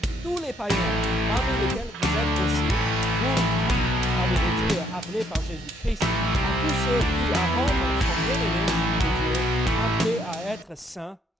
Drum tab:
CC |----------------|x---------------|----------------|x---------------|
RD |x-x-x-x-x-x-x-x-|--x-x-x-x-x-x-x-|x-x-x-x-x-x-x-x-|--x-x-x-x-x-x-x-|
SD |----o-------o--o|----o-------o--o|----o-------o---|-o--o-------o---|
BD |o-------o-------|o-----o---o-----|o-----o---o---o-|o-----o---o-----|